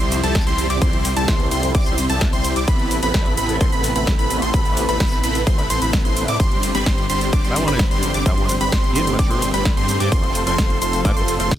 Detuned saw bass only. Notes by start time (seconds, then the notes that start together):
0.00 C2
0.24 C2
0.47 C2
0.70 C2
0.82 C2
1.17 C2
1.28 C2
1.52 C2
1.75 C2
1.86 C2
2.10 C2
2.33 C2
2.56 C2
2.68 A1
3.03 A1
3.14 A1
3.38 A1
3.61 A1
3.72 A1
3.96 A1
4.19 A1
4.42 A1
4.54 A1
4.89 A1
5.00 A1
5.24 A1
5.47 A1
5.59 A1
5.70 A1
5.82 A1
6.05 A1
6.28 A2
6.40 G1
6.75 G1
6.86 G1
7.10 G1
7.33 G1
7.45 G1
7.68 G1
7.91 G1
8.14 G1
8.26 G1
8.61 G1
8.72 G1
8.96 G1
9.19 G1
9.31 G1
9.54 G1
9.77 G2
10.00 G2
10.12 F1
10.47 F1
10.59 F1
10.82 F1
11.05 F1
11.17 F1
11.40 F1